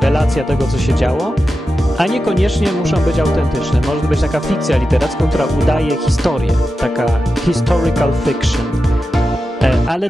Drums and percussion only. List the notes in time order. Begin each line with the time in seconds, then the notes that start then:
0.02 kick, closed hi-hat
0.20 kick, closed hi-hat, shaker
0.31 closed hi-hat, high tom, shaker
0.49 mid tom, shaker
0.60 mid tom, open hi-hat, shaker
0.79 closed hi-hat, floor tom, shaker
0.90 kick, closed hi-hat, shaker
1.09 shaker
1.20 closed hi-hat
1.37 kick, closed hi-hat, shaker
1.48 snare, clap, closed hi-hat, shaker
1.67 shaker
1.78 kick, open hi-hat, shaker
1.96 closed hi-hat, shaker
2.07 closed hi-hat, shaker
2.26 shaker
2.37 kick, closed hi-hat, shaker
2.55 closed hi-hat, shaker
2.66 snare, clap, closed hi-hat, shaker
2.85 shaker
2.96 kick, open hi-hat
3.14 closed hi-hat, shaker
3.25 closed hi-hat, shaker
3.44 shaker
3.55 closed hi-hat
3.73 kick, closed hi-hat, shaker
3.84 snare, clap, closed hi-hat, shaker
4.03 shaker
4.14 kick, open hi-hat, shaker
4.32 closed hi-hat, shaker
4.43 closed hi-hat, shaker
4.62 shaker
4.72 kick, closed hi-hat, shaker
4.90 kick, closed hi-hat, shaker
5.01 snare, clap, closed hi-hat, shaker
5.20 kick, shaker
5.31 open hi-hat
5.49 closed hi-hat, shaker
5.61 kick, closed hi-hat, shaker
5.79 shaker
5.90 closed hi-hat
6.08 kick, closed hi-hat, shaker
6.19 snare, clap, closed hi-hat, shaker
6.38 shaker
6.49 kick, open hi-hat, shaker
6.67 closed hi-hat, shaker
6.78 closed hi-hat, shaker
6.97 shaker
7.08 kick, closed hi-hat, shaker
7.26 closed hi-hat, shaker
7.37 snare, clap, closed hi-hat, shaker
7.55 shaker
7.66 kick, open hi-hat
7.85 closed hi-hat, shaker
7.96 closed hi-hat, shaker
8.15 shaker
8.25 snare, closed hi-hat, shaker
8.43 kick, closed hi-hat, shaker
8.54 snare, clap, closed hi-hat, shaker
8.73 shaker
8.84 kick, closed hi-hat, shaker
9.02 closed hi-hat, shaker
9.14 kick, snare, crash
9.61 kick, snare
9.72 kick, snare, crash